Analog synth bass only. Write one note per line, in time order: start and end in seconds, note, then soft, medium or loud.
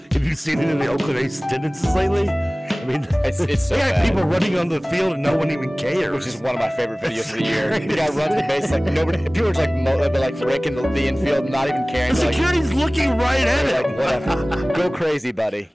1.84 2.48 E2 loud
3.11 3.93 F#2 medium
3.97 4.37 G2 medium
8.70 10.20 E2 loud
10.68 10.74 C#2 soft
10.85 11.24 C#2 medium
11.96 12.12 C#2 medium
12.13 13.63 D2 loud
14.10 14.17 A1 soft
14.27 14.67 A1 medium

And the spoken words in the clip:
Have you seen any of the Oakland A's attendances lately? I mean, It's it's so they got bad. people running on the field and no one even cares. which is one of my favorite videos of the year. The guy runs the base like nobody. People are just like mo- they're like raking the, the infield, not even caring. the They're like, security's looking right at they're like, him. whatever, go crazy, buddy.